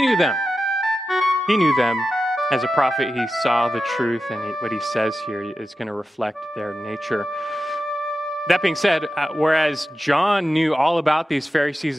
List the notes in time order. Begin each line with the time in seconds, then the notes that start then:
0.07 A5
0.21 G5
0.46 F#5
0.57 G5
0.83 A5
1.09 F#4
1.21 C#6
1.47 D6
1.59 C#6
1.72 B5
1.99 A5
2.11 F#5
2.37 D5
2.63 E5
2.90 G5
3.18 F#5
3.32 E5
3.60 D5
3.74 C#5
3.89 B4
4.19 C#5
4.35 D5
6.36 D5